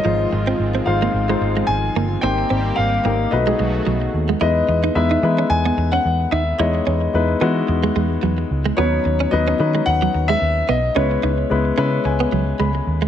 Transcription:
Already playing: analog synth pad D#3 F3 F4, grand piano D#5
0.04 picked electric bass G#1, clean electric guitar F3, grand piano G#3 D#4 F4 C5, analog synth pad G#3 C4
0.32 picked electric bass G#1, muted clean electric guitar stroke
0.47 clean electric guitar C4
0.59 picked electric bass G#1
0.75 clean electric guitar C4
0.86 picked electric bass G#1, grand piano G#3 D#4 F4 C5 F5, muted clean electric guitar stroke
1.02 clean electric guitar A#3
1.14 picked electric bass G#1
1.28 grand piano G#3 D#4 F4 C5, clean electric guitar G#3
1.41 picked electric bass G#1, muted clean electric guitar stroke
1.57 clean electric guitar G#3
1.67 picked electric bass G#1, grand piano G#5
1.96 picked electric bass G1, clean electric guitar A#3
2.21 picked electric bass G#1, analog synth pad G3 A#3 C4 G4, grand piano A#3 D#4 G4 C5 G5, clean electric guitar C4
2.38 muted clean electric guitar stroke
2.50 picked electric bass G#1, clean electric guitar C4
2.76 picked electric bass G#1, grand piano F5
3.05 picked electric bass G#1, clean electric guitar A#3, grand piano A#3 D#4 G4 A#4
3.31 picked electric bass B1, analog synth pad F#3 A3 B3 F#4, grand piano A3 D#4 F#4 B4 D#5, muted clean electric guitar stroke
3.47 clean electric guitar G#3, grand piano A3 D#4 F#4 G#4
3.59 picked electric bass B1, clean electric guitar G#3
3.87 picked electric bass B1, clean electric guitar F#3
4.02 muted clean electric guitar stroke
4.14 picked electric bass D#2
4.29 clean electric guitar G#3
4.41 picked electric bass E2, grand piano G#3 B3 D#4 E4 B4 D#5, clean electric guitar E4
4.69 picked electric bass E2, muted clean electric guitar stroke
4.84 clean electric guitar D#4
4.95 picked electric bass E2, grand piano G#3 B3 D#4 E4 B4 E5
5.11 clean electric guitar D#4
5.23 picked electric bass E3, grand piano G#3 B3 D#4 E4 B4, muted clean electric guitar stroke
5.38 clean electric guitar C#4
5.50 picked electric bass E2, grand piano G#5
5.65 clean electric guitar B3
5.78 picked electric bass E2, muted clean electric guitar stroke
5.92 clean electric guitar C#4, grand piano F#5
6.05 picked electric bass E2
6.31 picked electric bass D#2, clean electric guitar D#4, grand piano E5
6.58 picked electric bass E2, grand piano G#3 B3 D#4 E4 C#5 D#5, clean electric guitar E4
6.75 muted clean electric guitar stroke
6.87 picked electric bass E2, clean electric guitar C#4
7.14 picked electric bass E2, grand piano G#3 B3 D#4 E4 B4
7.41 picked electric bass E3, grand piano G#3 B3 D#4 E4 F#4, clean electric guitar B3
7.68 picked electric bass E2, muted clean electric guitar stroke
7.83 clean electric guitar G#3
7.96 picked electric bass E2, clean electric guitar G#3
8.23 picked electric bass E2, clean electric guitar F#3
8.38 muted clean electric guitar stroke
8.51 picked electric bass C#2
8.65 clean electric guitar G#3
8.77 picked electric bass D#2, grand piano F#3 B3 C#4 D#4 B4 C#5, clean electric guitar B3
9.05 picked electric bass D#2, muted clean electric guitar stroke
9.20 clean electric guitar C#4
9.31 picked electric bass D#2, grand piano F#3 B3 C#4 D#4 B4 D#5
9.48 clean electric guitar C#4
9.59 picked electric bass D#3, grand piano F#3 B3 C#4 D#4 B4, muted clean electric guitar stroke
9.75 clean electric guitar G#3
9.86 picked electric bass D#2, grand piano F#5
10.02 clean electric guitar F#3
10.15 picked electric bass D#2, muted clean electric guitar stroke
10.28 clean electric guitar G#3, grand piano E5
10.42 picked electric bass D#2
10.68 picked electric bass B1, clean electric guitar B3, grand piano D#5
10.95 picked electric bass C#2, grand piano G#3 B3 C#4 E4 B4 C#5, clean electric guitar C#4
11.11 muted clean electric guitar stroke
11.23 picked electric bass C#2, clean electric guitar D#4
11.50 picked electric bass C#2, grand piano G#3 B3 C#4 E4 B4
11.77 picked electric bass C#3, grand piano G#3 B3 C#4 E4 B4 E5, clean electric guitar C#4
12.05 picked electric bass C#2, grand piano G#5, muted clean electric guitar stroke
12.20 clean electric guitar B3
12.32 picked electric bass C#2, clean electric guitar F#3
12.60 picked electric bass C#2, clean electric guitar G#3, grand piano B5
12.75 muted clean electric guitar stroke
12.87 picked electric bass D#2
13.02 clean electric guitar G#3

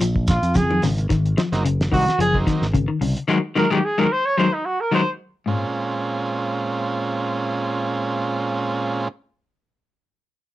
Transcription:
0.01 fingered electric bass A#1, clean electric guitar F3, closed hi-hat, high conga, shekere
0.16 kick
0.27 trumpet F4, kick, snare, closed hi-hat, high conga, shekere
0.42 fingered electric bass F2, closed hi-hat, shekere
0.55 clean electric guitar C#3, trumpet G#4, kick, closed hi-hat, high conga, shekere
0.70 clean electric guitar D#3, high conga
0.82 fingered electric bass G#1, clean electric guitar C#3, snare, open hi-hat, low conga, shekere
0.98 closed hi-hat, shekere
1.09 fingered electric bass G#1, clean electric guitar D#3, kick, snare, closed hi-hat
1.25 closed hi-hat
1.37 clean electric guitar F3, transistor combo organ C4 D#4, snare, closed hi-hat
1.52 fingered electric bass F#1, transistor combo organ F#3 A#3 C4 D#4, snare, closed hi-hat
1.64 clean electric guitar C#3, closed hi-hat
1.81 snare, closed hi-hat
1.91 fingered electric bass C2, clean electric guitar D#3, transistor combo organ F#3 A#3 C4 D#4, trumpet F#4, kick, open hi-hat
2.08 snare, closed hi-hat
2.18 fingered electric bass F#1, clean electric guitar F3, trumpet G#4, closed hi-hat
2.34 transistor combo organ F#3 A#3 C4 D#4, kick
2.47 clean electric guitar D#3, kick, snare, closed hi-hat
2.61 fingered electric bass G#1, snare
2.73 clean electric guitar C#3, kick, closed hi-hat
2.88 clean electric guitar D#3
3.01 fingered electric bass C2, clean electric guitar C#3, open hi-hat
3.17 closed hi-hat
3.28 clean electric guitar D#3 F#3 G#3, transistor combo organ G#3 C4 D#4
3.55 clean electric guitar D#3 F#3 G#3, transistor combo organ G#3 C4 D#4, trumpet A#4
3.70 clean electric guitar D#3 F#3 G#3, transistor combo organ G#3 C4 D#4, trumpet G4
3.84 trumpet G#4
3.98 clean electric guitar D#3 F#3 G#3, transistor combo organ G#3 C4 D#4, trumpet A#4
4.12 trumpet C5
4.25 trumpet C#5
4.38 clean electric guitar D#3 F#3 G#3, transistor combo organ G#3 C4 D#4, trumpet C5
4.54 trumpet D#4
4.65 trumpet F#4
4.81 trumpet A#4
4.91 clean electric guitar D#3 F#3 G#3, transistor combo organ G#3 C4 D#4, trumpet C5
5.46 clean electric guitar G#2, transistor combo organ A#2 G#3 C4 C#4 F4

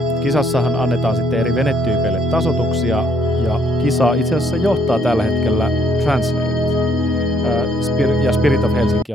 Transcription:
Already playing: synth drone E2 B2, analog synth pad E3 B3 E4 G#4, ambient pad E5
2.74 analog synth pad E2, ambient pad D#5
3.71 analog synth pad D#4
3.91 analog synth pad G#3
6.28 analog synth pad B4

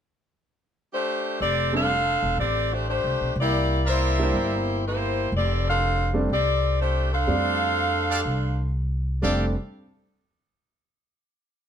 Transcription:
0.93 saxophone section A3 D4 G4 C5
1.40 upright bass F1, saxophone section C4 G4 A4 D5
1.73 grand piano G3 A3 C4 D4, saxophone section D4 A4 C5 F5
2.22 upright bass E1
2.38 upright bass A1, saxophone section C4 G4 A4 D5
2.72 saxophone section A3 D4 G4 C5
2.88 saxophone section A3 D4 G4 C5
3.04 upright bass C2
3.21 upright bass B1
3.36 upright bass C2, saxophone section A#3 E4 D5
3.40 saxophone section G4
3.86 saxophone section A#3 E4 G4 C5, trumpet section A#4 C5 D5 E5
4.18 grand piano G3 A#3 D4 E4, saxophone section A#3 G4 C5
4.22 saxophone section E4
4.34 upright bass G1
4.86 saxophone section A#3 E4 G4 C5
5.32 upright bass F1
5.37 saxophone section C4 G4 A4 D5
5.69 saxophone section D4 A4 C5 F5
6.13 grand piano G3 A3 C4 D4
6.30 upright bass C2, saxophone section C4 G4 A4 D5
6.81 saxophone section A3 D4 G4 C5
7.13 saxophone section D4 A4 C5 F5
7.27 upright bass F2, grand piano G3 A3 C4 D4
8.09 trumpet section G4 A4 D5 F5
8.25 upright bass C2
9.22 upright bass F1, grand piano G3 A3 C4 D4, trumpet section G4 A4 D5 F5

